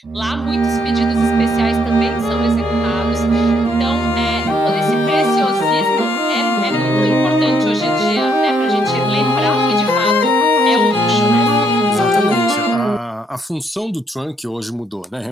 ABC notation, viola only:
X:1
M:3/4
L:1/16
Q:1/4=84
K:Eb
V:1 name="Viola"
z2 B,4 B,4 B,2 | B,2 B,4 B,4 B,2 | E, G, B, E B, G, E, G, B, E B, G, | E, A, C E C A, E, A, C E C A, |
F, A, C E C A, F, A, C E C A, | F, A, B, D B, A, F, A, B, D B, A, |]